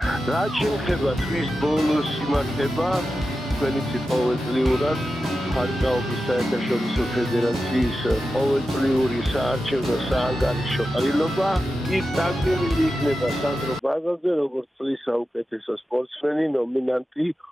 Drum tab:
HH |o-o-o-o-o-o-o-o-|o-o-o-o-o-o-o-o-|o-o-o-o-o-o-o-o-|o-o-o-o-o-o-o-o-|
SD |----o-------o---|----o-------o---|----o-------o--o|---oo-------o---|
BD |o-----o-o-------|o-----o-o-------|o-----o-o-------|o-----o-o-------|

HH |o-o-o-o-o-o-o-o-|o-o-o-o-o-o-o-o-|
SD |----o-------o---|---oo-------o--o|
BD |o-----o-o-------|o-----o-o-------|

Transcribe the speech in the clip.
რაც შეეხება თვის ბოლოს იმართება თქვენი ცით ყოველწლიურად ფარიკაობის საერთაშორისო ფედერაციის ყოველწლიური საარჩევნო საანგარიშო ყრილობა იქ წარდგენილი იქნება სანდრო ბაზაძე როგორც წლის საუკეთესო სპორტსმენი ნომინანტი